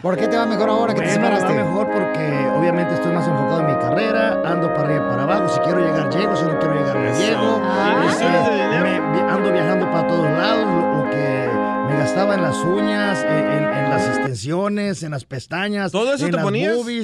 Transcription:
0.15 bassoon G#2, french horn C4, clarinet D#4, oboe G#4, flute D#5
0.59 french horn G#3, clarinet C4, oboe C5, flute G#5
1.02 bassoon G#2, french horn C4, clarinet D#4, oboe G#4, flute D#5
1.44 french horn G#3, clarinet C4, oboe C5, flute G#5
1.86 bassoon G#2, french horn C4, clarinet D#4, oboe G#4, flute D#5
2.29 french horn G#3, clarinet C4, oboe C5, flute G#5
2.71 bassoon G#2, french horn C4, clarinet D#4, oboe G#4, flute D#5
3.13 french horn G#3, clarinet C4, oboe C5, flute G#5
3.56 bassoon D#2, french horn F3, clarinet D#4, oboe D#5, flute F5
3.98 french horn G3, clarinet C#4, oboe C#5, flute D#5
4.42 bassoon D#2, french horn F3, clarinet D#4, oboe D#5, flute F5
4.84 french horn G3, clarinet C#4, oboe C#5, flute D#5
5.27 bassoon D#2, french horn F3, clarinet D#4, oboe D#5, flute F5
5.69 french horn G3, clarinet C#4, oboe C#5, flute D#5
6.10 bassoon D#2, french horn F3, clarinet D#4, oboe D#5, flute F5
6.52 french horn G3, clarinet C#4, oboe C#5, flute D#5
6.92 bassoon G#2, french horn C4, clarinet D#4, oboe G#4, flute D#5
7.34 french horn G#3, clarinet C4, oboe C5, flute G#5
7.74 bassoon G#2, french horn C4, clarinet D#4, oboe G#4, flute D#5
8.16 french horn G#3, clarinet C4, oboe C5, flute G#5
8.57 bassoon G#2, french horn C4, clarinet D#4, oboe G#4, flute D#5
8.99 french horn G#3, clarinet C4, oboe C5, flute G#5
9.39 bassoon G#2, french horn C4, clarinet D#4, oboe G#4, flute D#5
9.81 french horn G#3, clarinet C4, oboe C5, flute G#5
10.21 bassoon G#2, french horn C4, clarinet D#4, oboe G#4, flute D#5
10.63 french horn G#3, clarinet C4, oboe C5, flute G#5
11.04 bassoon G#2, french horn C4, clarinet D#4, oboe G#4, flute D#5
11.47 french horn G#3, clarinet C4, oboe C5, flute G#5
11.89 bassoon G#2, french horn C4, clarinet D#4, oboe G#4, flute D#5
12.31 french horn G#3, clarinet C4, oboe C5, flute G#5
12.75 bassoon G#2, french horn C4, oboe D#4, clarinet D#4, flute D#5
13.23 french horn G#3, clarinet C4
13.71 bassoon G#2, clarinet C4, french horn D#4, oboe G#4, flute G#5
14.15 french horn G4

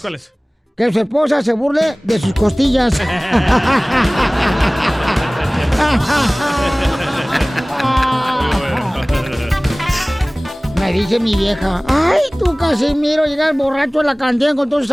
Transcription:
1.81 snare
2.09 snare
2.23 mid tom
2.35 analog synth bass E1, tine electric piano D4 F#4 G4 E5, clean electric guitar E4, kick, closed hi-hat, tambourine
2.51 muted clean electric guitar stroke, closed hi-hat, tambourine
2.64 analog synth bass E1, clean electric guitar D4, closed hi-hat, tambourine
2.79 closed hi-hat, tambourine
2.92 analog synth bass E2, kick, snare, clap, tambourine
3.07 clean electric guitar B3, closed hi-hat
3.20 muted clean electric guitar stroke, closed hi-hat, tambourine
3.35 analog synth bass D2, clean electric guitar B3, closed hi-hat
3.48 kick, closed hi-hat
3.63 analog synth bass E2, clean electric guitar A3, closed hi-hat, tambourine
3.76 muted clean electric guitar stroke, closed hi-hat, tambourine
3.91 analog synth bass E1, clean electric guitar G3, closed hi-hat
4.04 kick, snare, clap, tambourine
4.19 analog synth bass G1, clean electric guitar G3, closed hi-hat
4.31 analog synth bass B1, tine electric piano B3 F#4 A4 E5, muted clean electric guitar stroke, open hi-hat, tambourine
4.47 analog synth bass A1, clean electric guitar A3, closed hi-hat
4.60 analog synth bass B1, clean electric guitar B3, kick, closed hi-hat, tambourine
4.76 closed hi-hat
4.89 analog synth bass B1, muted clean electric guitar stroke, closed hi-hat, tambourine
5.03 clean electric guitar B3, closed hi-hat, tambourine
5.17 analog synth bass B2, muted clean electric guitar stroke, kick, snare, clap, tambourine
5.32 closed hi-hat
5.44 clean electric guitar A3, closed hi-hat, tambourine
5.58 analog synth bass E2, clean electric guitar D4, closed hi-hat, tambourine
5.72 analog synth bass B2, tine electric piano B3 F#4 A4 E5, kick, closed hi-hat
5.88 analog synth bass B2, clean electric guitar B3, closed hi-hat, tambourine
6.00 tine electric piano B5, muted clean electric guitar stroke, closed hi-hat, tambourine
6.16 analog synth bass A2, clean electric guitar A3, closed hi-hat, tambourine
6.29 analog synth bass B2, tine electric piano D5, kick, snare, clap, tambourine
6.44 closed hi-hat
6.56 analog synth bass C2, clean electric guitar G3, tine electric piano C4 E4 B4 D5, open hi-hat, tambourine
6.72 analog synth bass B1, closed hi-hat
6.85 analog synth bass C2, clean electric guitar C4, kick, closed hi-hat, tambourine
6.99 muted clean electric guitar stroke, closed hi-hat, tambourine
7.13 analog synth bass C2, clean electric guitar D4, closed hi-hat, tambourine
7.27 closed hi-hat, tambourine
7.41 analog synth bass C3, kick, snare, clap, tambourine
7.56 clean electric guitar B3, closed hi-hat
7.68 muted clean electric guitar stroke, closed hi-hat, tambourine
7.82 analog synth bass B2, clean electric guitar B3, closed hi-hat, tambourine
7.97 kick, closed hi-hat
8.12 analog synth bass C3, clean electric guitar A3, closed hi-hat, tambourine
8.24 muted clean electric guitar stroke, closed hi-hat, tambourine
8.40 analog synth bass D2, clean electric guitar G3, closed hi-hat
8.53 kick, snare, clap, tambourine
8.68 analog synth bass E2, clean electric guitar G3, closed hi-hat
8.81 analog synth bass B1, muted clean electric guitar stroke, open hi-hat, tambourine
8.95 analog synth bass C2, clean electric guitar B3, closed hi-hat
9.08 analog synth bass D2, tine electric piano C4 E4 G4 C5, clean electric guitar D4, kick, closed hi-hat, tambourine
9.17 tine electric piano D5
9.24 closed hi-hat
9.37 analog synth bass D2, muted clean electric guitar stroke, closed hi-hat, tambourine
9.51 clean electric guitar D4, closed hi-hat
9.65 analog synth bass D3, muted clean electric guitar stroke, kick, snare, clap, tambourine
9.80 closed hi-hat
9.92 clean electric guitar A3, closed hi-hat, tambourine
10.08 analog synth bass D2, clean electric guitar C4, closed hi-hat
10.21 analog synth bass D3, kick, closed hi-hat
10.36 analog synth bass E2, clean electric guitar B3, closed hi-hat, tambourine
10.48 tine electric piano E5, muted clean electric guitar stroke, closed hi-hat, tambourine
10.64 analog synth bass D2, clean electric guitar A3, closed hi-hat, tambourine
10.77 analog synth bass D3, tine electric piano A5, kick, snare, clap, tambourine
10.92 analog synth bass E2, closed hi-hat
11.05 clean electric guitar G3, open hi-hat, tambourine
11.20 analog synth bass D2, closed hi-hat
11.32 analog synth bass E1, tine electric piano D4 F#4 G4 E5, clean electric guitar E4, kick, closed hi-hat, tambourine
11.48 muted clean electric guitar stroke, closed hi-hat
11.61 analog synth bass E1, clean electric guitar D4, closed hi-hat, tambourine
11.76 closed hi-hat
11.89 analog synth bass E2, kick, snare, clap, tambourine
12.04 clean electric guitar B3, closed hi-hat
12.17 muted clean electric guitar stroke, closed hi-hat, tambourine
12.31 analog synth bass D2, clean electric guitar B3, closed hi-hat, tambourine
12.45 tine electric piano B5 E6, kick, closed hi-hat
12.60 analog synth bass E2, clean electric guitar A3, tine electric piano A5 D6, closed hi-hat, tambourine
12.73 tine electric piano F#5 B5, muted clean electric guitar stroke, closed hi-hat, tambourine
12.88 analog synth bass E1, clean electric guitar G3, closed hi-hat

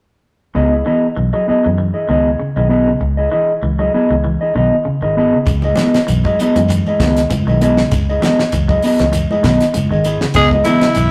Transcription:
0.55 fingered electric bass C#2, clean electric guitar C#3 B3 E4 G#4 D#5
0.72 clean electric guitar E4 G#4
0.86 clean electric guitar E3 B3 E4 G#4 D#5
1.16 fingered electric bass B1, clean electric guitar E3
1.33 clean electric guitar F#3 E4 G#4 D#5
1.47 clean electric guitar B3 E4 G#4 D#5, muted fingered electric bass stroke
1.65 fingered electric bass F#2, clean electric guitar E3
1.78 clean electric guitar E3
1.94 clean electric guitar E4 G#4 D#5
2.08 fingered electric bass C#2, clean electric guitar D#3 B3 E4 G#4 D#5
2.40 clean electric guitar C#3, muted fingered electric bass stroke
2.56 fingered electric bass B1, clean electric guitar D#3 E4 G#4 D#5
2.69 clean electric guitar B3 E4 G#4 D#5
2.88 clean electric guitar C#3
3.01 fingered electric bass C#2, muted clean electric guitar stroke
3.17 clean electric guitar E4 G#4 D#5
3.32 clean electric guitar E3 E4 G#4 D#5
3.62 fingered electric bass C#2, clean electric guitar E3
3.79 clean electric guitar F#3 E4 G#4 D#5
3.94 clean electric guitar B3 E4 G#4 D#5
4.10 fingered electric bass C#2, clean electric guitar E3
4.24 clean electric guitar E3
4.41 clean electric guitar E4 G#4 D#5
4.55 fingered electric bass B1, clean electric guitar D#3 B3 E4 D#5
4.85 clean electric guitar C#3, muted fingered electric bass stroke
5.02 fingered electric bass G#1, clean electric guitar D#3 E4 G#4 D#5
5.17 clean electric guitar B3 E4 G#4 D#5
5.32 clean electric guitar C#3, muted fingered electric bass stroke
5.46 fingered electric bass C#2, clean electric guitar C#3, kick, closed hi-hat, shekere
5.62 clean electric guitar E4 G#4 D#5, high conga, shekere
5.76 clean electric guitar E3 B3 E4, snare, closed hi-hat, high conga, shekere
5.80 clean electric guitar G#4 D#5
5.94 snare, closed hi-hat, shekere
6.07 fingered electric bass B1, clean electric guitar E3, closed hi-hat, shekere
6.24 clean electric guitar F#3 E4 G#4 D#5, kick, high conga, shekere
6.37 clean electric guitar B3 E4, muted fingered electric bass stroke, closed hi-hat, shekere
6.42 clean electric guitar G#4 D#5
6.56 fingered electric bass F#2, clean electric guitar E3, closed hi-hat, high conga, shekere
6.68 clean electric guitar E3, closed hi-hat, shekere
6.86 clean electric guitar E4 G#4 D#5, high conga, shekere
7.00 fingered electric bass C#2, clean electric guitar D#3 B3 E4 G#4 D#5, kick, snare, closed hi-hat, high conga, shekere
7.17 snare, closed hi-hat, shekere
7.30 clean electric guitar C#3, kick, closed hi-hat, high conga, shekere
7.47 fingered electric bass B1, clean electric guitar D#3 E4 G#4 D#5, shekere
7.61 clean electric guitar B3 E4 G#4 D#5, closed hi-hat, high conga, shekere
7.77 clean electric guitar C#3, snare, shekere
7.91 fingered electric bass C#2, clean electric guitar C#3, kick, closed hi-hat, shekere
8.09 clean electric guitar E4 G#4 D#5, shekere
8.22 clean electric guitar E3 B3 E4 G#4 D#5, snare, closed hi-hat, high conga, shekere
8.39 snare, shekere
8.52 fingered electric bass C#2, clean electric guitar E3, closed hi-hat, shekere
8.68 clean electric guitar F#3 E4 G#4 D#5, kick, shekere
8.82 clean electric guitar B3 E4 G#4 D#5, open hi-hat, shekere
8.99 fingered electric bass C#2, clean electric guitar E3, snare, closed hi-hat, high conga, shekere
9.13 clean electric guitar E3, closed hi-hat, shekere
9.31 clean electric guitar E4 G#4 D#5, high conga, shekere
9.43 fingered electric bass B1, clean electric guitar D#3 B3 E4 D#5, kick, snare, closed hi-hat, high conga, shekere
9.60 snare, closed hi-hat, shekere
9.74 clean electric guitar C#3, muted fingered electric bass stroke, closed hi-hat, high conga, shekere
9.91 fingered electric bass G#1, clean electric guitar D#3 G#4 D#5, shekere
10.04 clean electric guitar E4 G#4, closed hi-hat, shekere
10.21 clean electric guitar C#3, muted fingered electric bass stroke, snare, shekere
10.34 fingered electric bass C#2, clean electric guitar C#3 B3 E4 G#4 D#5, tenor saxophone G#4, kick, closed hi-hat, shekere
10.51 clean electric guitar E4 G#4 D#5, kick, high conga, shekere
10.65 tine electric piano C#3 F#3 B3 E4, clean electric guitar E3 B3 E4 G#4 D#5, tenor saxophone E4, closed hi-hat, high conga, shekere
10.81 snare, closed hi-hat, shekere
10.95 fingered electric bass B1, clean electric guitar E3, closed hi-hat, shekere

